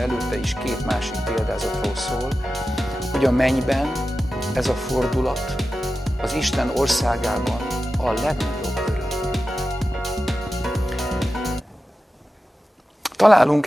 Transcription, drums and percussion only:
0.09 tambourine
0.20 open hi-hat, tambourine
0.33 closed hi-hat, tambourine
0.44 kick, closed hi-hat, tambourine
0.67 open hi-hat, tambourine
0.79 closed hi-hat, tambourine
0.91 kick, snare, closed hi-hat, tambourine
1.04 tambourine
1.14 open hi-hat, tambourine
1.26 closed hi-hat, tambourine
1.38 kick, closed hi-hat, tambourine
1.51 tambourine
1.61 open hi-hat, tambourine
1.74 closed hi-hat, tambourine
1.84 kick, snare, closed hi-hat, tambourine
1.97 tambourine
2.08 open hi-hat, tambourine
2.21 closed hi-hat, tambourine
2.31 kick, closed hi-hat, tambourine
2.55 open hi-hat, tambourine
2.67 closed hi-hat, tambourine
2.78 kick, snare, closed hi-hat, tambourine
2.91 tambourine
3.02 open hi-hat, tambourine
3.14 closed hi-hat, tambourine
3.25 kick, closed hi-hat, tambourine
3.38 tambourine
3.48 kick, open hi-hat, tambourine
3.61 closed hi-hat, tambourine
3.72 kick, snare, closed hi-hat, tambourine
3.85 tambourine
3.95 open hi-hat, tambourine
4.08 closed hi-hat, tambourine
4.19 kick, closed hi-hat, tambourine
4.31 tambourine
4.42 open hi-hat, tambourine
4.55 closed hi-hat, tambourine
4.65 kick, snare, closed hi-hat, tambourine
4.78 tambourine
4.89 open hi-hat, tambourine
5.02 closed hi-hat, tambourine
5.13 kick, closed hi-hat, tambourine
5.25 tambourine
5.36 open hi-hat, tambourine
5.48 closed hi-hat, tambourine
5.59 kick, snare, closed hi-hat, tambourine
5.72 tambourine
5.83 open hi-hat, tambourine
5.95 closed hi-hat, tambourine
6.06 kick, closed hi-hat, tambourine
6.29 open hi-hat, tambourine
6.42 closed hi-hat, tambourine
6.53 kick, snare, closed hi-hat, tambourine
6.67 tambourine
6.76 open hi-hat, tambourine
6.89 closed hi-hat, tambourine
7.00 kick, closed hi-hat, tambourine
7.13 tambourine
7.24 open hi-hat, tambourine
7.36 closed hi-hat, tambourine
7.47 kick, snare, closed hi-hat, tambourine
7.59 tambourine
7.70 open hi-hat, tambourine
7.83 closed hi-hat, tambourine
7.94 kick, closed hi-hat, tambourine
8.17 open hi-hat, tambourine
8.30 closed hi-hat, tambourine
8.40 kick, snare, closed hi-hat, tambourine
8.54 tambourine
8.64 open hi-hat, tambourine
8.77 closed hi-hat, tambourine
8.88 kick, closed hi-hat, tambourine
9.01 tambourine
9.11 open hi-hat, tambourine
9.23 closed hi-hat, tambourine
9.34 kick, snare, closed hi-hat, tambourine
9.48 tambourine
9.58 open hi-hat, tambourine
9.70 closed hi-hat, tambourine
9.81 kick, closed hi-hat, tambourine
10.05 open hi-hat, tambourine
10.16 closed hi-hat, tambourine
10.28 kick, snare, closed hi-hat, tambourine
10.41 tambourine
10.52 open hi-hat, tambourine
10.64 closed hi-hat, tambourine
10.75 kick, closed hi-hat, tambourine
10.89 tambourine
10.99 open hi-hat, tambourine
11.11 closed hi-hat, tambourine
11.22 kick, snare, closed hi-hat, tambourine
11.35 tambourine
11.45 open hi-hat, tambourine
11.58 closed hi-hat, tambourine

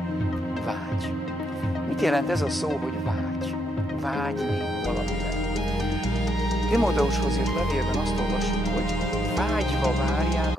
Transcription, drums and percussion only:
0.20 mid tom
0.91 mid tom
1.63 mid tom
2.35 mid tom
3.06 mid tom
3.77 mid tom
4.49 mid tom
4.84 closed hi-hat
4.97 closed hi-hat
5.08 closed hi-hat
5.20 closed hi-hat
5.32 closed hi-hat
5.44 closed hi-hat
5.56 closed hi-hat
5.68 closed hi-hat
5.80 closed hi-hat
5.92 closed hi-hat
6.03 closed hi-hat
6.16 closed hi-hat
6.27 closed hi-hat
6.39 closed hi-hat
6.51 closed hi-hat
6.63 closed hi-hat
6.75 closed hi-hat
6.87 closed hi-hat
6.99 closed hi-hat
7.10 closed hi-hat
7.22 closed hi-hat
7.34 closed hi-hat
7.46 closed hi-hat
7.58 closed hi-hat
7.70 closed hi-hat
7.82 closed hi-hat
7.94 closed hi-hat
8.06 closed hi-hat
8.18 closed hi-hat
8.30 closed hi-hat
8.41 closed hi-hat
8.53 closed hi-hat
8.66 closed hi-hat
8.77 closed hi-hat
8.89 closed hi-hat
9.01 closed hi-hat
9.13 closed hi-hat
9.25 closed hi-hat
9.37 closed hi-hat
9.49 closed hi-hat
9.61 closed hi-hat
9.73 closed hi-hat
9.84 closed hi-hat
9.96 closed hi-hat
10.08 closed hi-hat
10.20 closed hi-hat
10.32 closed hi-hat
10.44 closed hi-hat

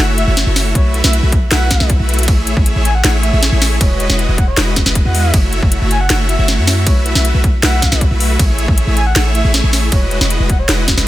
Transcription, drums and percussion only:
0.18 closed hi-hat
0.37 snare, closed hi-hat
0.56 snare, open hi-hat
0.75 kick, closed hi-hat
0.94 closed hi-hat
1.04 snare
1.13 closed hi-hat
1.32 kick, closed hi-hat
1.51 snare, closed hi-hat
1.71 kick, snare, closed hi-hat
1.80 snare
1.90 kick, closed hi-hat
2.09 closed hi-hat
2.14 closed hi-hat
2.19 closed hi-hat
2.23 closed hi-hat
2.28 kick, closed hi-hat, ride
2.47 closed hi-hat
2.57 kick
2.66 closed hi-hat
2.85 closed hi-hat
3.04 snare, closed hi-hat, ride
3.23 closed hi-hat
3.43 snare, closed hi-hat
3.62 snare, open hi-hat
3.81 kick, closed hi-hat, ride
4.00 closed hi-hat
4.10 snare
4.19 closed hi-hat
4.38 kick, closed hi-hat
4.57 snare, closed hi-hat, ride
4.76 kick, snare, closed hi-hat
4.86 snare
4.95 kick, closed hi-hat
5.15 open hi-hat
5.34 kick, closed hi-hat, ride
5.53 closed hi-hat
5.63 kick
5.72 closed hi-hat
5.91 closed hi-hat
6.10 snare, closed hi-hat, ride
6.29 closed hi-hat
6.48 snare, closed hi-hat
6.67 snare, open hi-hat
6.87 kick, closed hi-hat, ride
7.06 closed hi-hat
7.15 snare
7.25 closed hi-hat
7.44 kick, closed hi-hat
7.63 snare, closed hi-hat, ride
7.82 kick, snare, closed hi-hat
7.92 snare
8.01 kick, closed hi-hat
8.20 open hi-hat
8.39 kick, closed hi-hat, ride
8.59 closed hi-hat
8.68 kick
8.78 closed hi-hat
8.97 closed hi-hat
9.16 snare, closed hi-hat, ride
9.35 closed hi-hat
9.54 snare, closed hi-hat
9.73 snare, open hi-hat
9.92 kick, closed hi-hat, ride
10.11 closed hi-hat
10.21 snare
10.30 closed hi-hat
10.49 kick, closed hi-hat
10.69 snare, closed hi-hat, ride
10.88 kick, snare, closed hi-hat
10.98 snare

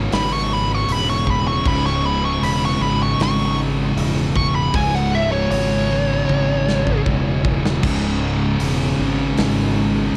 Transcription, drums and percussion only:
0.12 snare, open hi-hat
0.89 open hi-hat
1.27 kick
1.66 kick, crash
1.86 snare
2.43 open hi-hat
3.20 snare, open hi-hat
3.97 open hi-hat
4.36 kick
4.74 kick, open hi-hat
4.95 snare
5.51 open hi-hat
6.29 high tom
6.69 snare
6.87 kick
7.06 kick
7.45 kick
7.66 snare
7.83 kick, crash
8.60 open hi-hat
9.38 snare, open hi-hat

